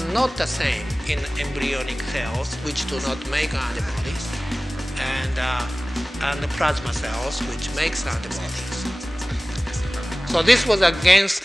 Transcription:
0.00 0.26 B1 loud
0.00 11.19 B3 medium
0.00 11.19 D4 medium
0.00 2.34 F#4 medium
0.09 cross-stick medium
0.18 snare loud
0.18 closed hi-hat medium
0.27 cross-stick medium
0.36 1.46 A1 loud
0.36 closed hi-hat medium
0.54 cross-stick medium
0.54 closed hi-hat medium
0.64 kick loud
0.64 snare soft
0.72 cross-stick medium
0.72 open hi-hat medium
0.90 kick loud
0.90 closed hi-hat medium
1.00 cross-stick medium
1.08 kick loud
1.08 closed hi-hat medium
1.17 kick medium
1.17 cross-stick medium
1.26 closed hi-hat medium
1.35 open hi-hat medium
1.44 1.79 F#1 loud
1.44 cross-stick medium
1.44 closed hi-hat medium
1.62 cross-stick medium
1.62 snare loud
1.62 closed hi-hat medium
1.80 2.28 F#1 loud
1.80 closed hi-hat medium
1.90 cross-stick medium
1.90 open hi-hat medium
1.98 closed hi-hat medium
2.08 cross-stick medium
2.17 closed hi-hat soft
2.26 2.34 E2 loud
2.26 open hi-hat soft
2.35 3.15 B1 loud
2.35 5.23 E4 medium
2.35 kick loud
2.35 cross-stick soft
2.35 closed hi-hat medium
2.53 cross-stick medium
2.53 open hi-hat soft
2.71 closed hi-hat medium
2.80 cross-stick medium
2.80 open hi-hat medium
2.89 closed hi-hat medium
2.98 cross-stick medium
3.07 snare loud
3.07 closed hi-hat medium
3.25 4.35 A1 loud
3.25 cross-stick soft
3.25 closed hi-hat medium
3.43 cross-stick medium
3.43 closed hi-hat medium
3.53 kick loud
3.53 snare soft
3.61 open hi-hat medium
3.70 cross-stick medium
3.79 kick loud
3.79 closed hi-hat medium
3.89 cross-stick medium
3.97 kick loud
3.97 closed hi-hat medium
4.07 kick medium
4.15 cross-stick soft
4.15 closed hi-hat medium
4.25 open hi-hat medium
4.33 4.69 F#1 loud
4.33 cross-stick medium
4.33 closed hi-hat medium
4.52 snare loud
4.52 closed hi-hat medium
4.61 cross-stick medium
4.70 5.17 F#1 loud
4.70 closed hi-hat medium
4.79 cross-stick medium
4.79 open hi-hat medium
4.88 closed hi-hat medium
5.06 cross-stick medium
5.06 closed hi-hat soft
5.15 5.23 E2 loud
5.15 open hi-hat soft
5.24 6.04 B1 loud
5.24 8.12 F#4 medium
5.24 kick loud
5.24 closed hi-hat medium
5.42 cross-stick medium
5.42 open hi-hat soft
5.60 cross-stick medium
5.60 closed hi-hat medium
5.69 open hi-hat medium
5.78 closed hi-hat medium
5.87 cross-stick medium
5.96 snare loud
5.96 closed hi-hat medium
6.06 cross-stick medium
6.14 7.24 A1 loud
6.14 closed hi-hat medium
6.32 cross-stick medium
6.32 closed hi-hat medium
6.42 kick loud
6.50 cross-stick medium
6.50 open hi-hat medium
6.68 kick loud
6.68 closed hi-hat medium
6.78 cross-stick medium
6.86 kick loud
6.86 closed hi-hat medium
6.96 kick medium
6.96 cross-stick medium
7.04 closed hi-hat medium
7.14 open hi-hat medium
7.23 7.58 F#1 loud
7.23 cross-stick soft
7.23 closed hi-hat medium
7.41 cross-stick medium
7.41 snare loud
7.41 closed hi-hat medium
7.59 8.06 F#1 loud
7.59 closed hi-hat medium
7.68 cross-stick soft
7.68 open hi-hat medium
7.77 closed hi-hat medium
7.86 cross-stick medium
7.95 closed hi-hat soft
8.04 8.12 E2 loud
8.04 open hi-hat soft
8.13 8.94 B1 loud
8.13 11.01 B4 medium
8.13 kick loud
8.13 cross-stick medium
8.13 closed hi-hat medium
8.31 cross-stick medium
8.31 open hi-hat soft
8.49 closed hi-hat medium
8.51 closed hi-hat medium
8.54 closed hi-hat medium
8.56 cross-stick medium
8.56 closed hi-hat soft
8.56 open hi-hat medium
8.67 closed hi-hat medium
8.72 cross-stick medium
8.85 snare loud
8.85 closed hi-hat medium
9.03 10.13 A1 loud
9.03 cross-stick medium
9.03 closed hi-hat medium
9.21 cross-stick medium
9.21 closed hi-hat medium
9.31 kick loud
9.31 snare soft
9.40 open hi-hat medium
9.49 cross-stick medium
9.58 kick loud
9.58 closed hi-hat medium
9.67 cross-stick medium
9.76 kick loud
9.76 open hi-hat soft
9.85 kick medium
9.94 cross-stick medium
9.94 closed hi-hat medium
10.03 open hi-hat medium
10.12 10.47 F#1 loud
10.12 cross-stick medium
10.12 closed hi-hat medium
10.30 snare loud
10.30 closed hi-hat medium
10.39 cross-stick medium
10.48 10.95 F#1 loud
10.48 closed hi-hat medium
10.57 cross-stick medium
10.57 open hi-hat medium
10.66 closed hi-hat medium
10.84 cross-stick medium
10.84 closed hi-hat soft
10.93 11.02 E2 loud
10.93 open hi-hat soft
11.02 11.19 B1 loud
11.02 11.19 B3 loud
11.02 11.19 F#4 medium
11.02 kick loud
11.02 closed hi-hat medium

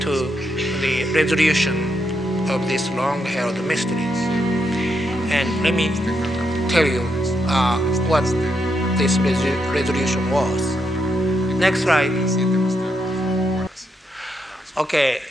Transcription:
0.00 3.08 E2 medium
0.00 13.67 B2 medium
0.00 0.29 F#3 medium
0.00 13.67 F#3 medium
0.00 13.67 D#4 medium
0.00 13.67 F#4 medium
0.00 5.23 G#4 medium
0.00 12.39 B5 medium
1.45 2.04 D#3 medium
2.02 3.19 E3 medium
3.14 12.29 E2 medium
3.14 3.76 F#3 medium
3.64 13.67 B2 medium
3.75 5.09 A#3 loud
5.08 5.20 B3 medium
5.18 5.26 A#3 medium
5.24 5.35 G#3 medium
5.33 5.49 A#3 medium
5.47 6.02 G#3 medium
6.05 7.13 A#3 medium
7.74 11.74 B3 loud
12.36 13.67 E2 medium
12.36 13.67 F#5 medium

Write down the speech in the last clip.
to the resolution of this long-held mystery. And let me tell you uh, what this resu- resolution was. Next slide. Okay,